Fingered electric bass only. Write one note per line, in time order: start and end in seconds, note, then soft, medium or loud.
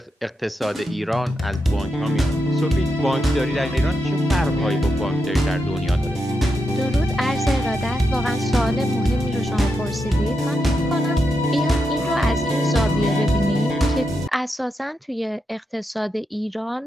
1.66 1.86 D2 medium
1.93 2.13 D3 loud
2.19 2.39 A1 medium
2.46 2.66 D3 medium
2.71 2.92 D2 medium
2.99 3.09 D3 medium
3.13 3.22 D3 medium
3.24 3.53 D3 medium
3.52 3.72 C#2 medium
3.78 3.98 D2 medium
4.05 4.24 D3 medium
4.31 4.59 A1 medium
4.57 4.77 D3 medium
4.83 5.03 D2 loud
5.10 5.21 D3 medium
5.24 5.33 D3 medium
5.36 5.56 D3 medium
5.63 5.83 F#1 medium
5.89 6.09 G1 medium
6.16 6.36 G2 medium
6.42 6.62 D2 medium
6.68 6.88 G2 loud
6.94 7.14 G1 medium
7.21 7.32 G2 medium
7.35 7.44 G2 medium
7.47 7.67 G2 loud
7.74 7.94 F#1 medium
8.00 8.20 G1 medium
8.27 8.47 G2 loud
8.54 8.73 D2 medium
8.80 9.07 G2 medium
9.06 9.26 G1 medium
9.33 9.43 G2 medium
9.47 9.56 G2 medium
9.59 9.79 G2 medium
9.85 10.05 C#2 medium
10.12 10.32 D2 medium
10.39 10.58 D3 loud
10.65 10.85 A1 medium
10.92 11.11 D3 medium
11.17 11.37 D2 medium
11.44 11.54 D3 medium
11.58 11.67 D3 medium
11.70 11.99 D3 medium
11.97 12.17 C#2 medium
12.23 12.43 D2 loud
12.50 12.70 D3 loud
12.76 13.04 A1 loud
13.02 13.22 D3 loud
13.28 13.49 D2 medium
13.55 13.66 D3 medium
13.70 13.79 D3 loud
13.81 14.02 D3 loud
14.09 14.28 F#1 medium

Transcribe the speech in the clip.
اقتصاد ایران از بانک ها میاد؟ صوفی بانکداری در ایران چه فرقهایی با بانکداری در دنیا داره؟ درود عرض ارادت. واقعا سوال مهمی رو شما پرسیدید. من فکر می‌کنم بیایم این رو از این زاویه ببینیم که اساسا توی اقتصاد ایران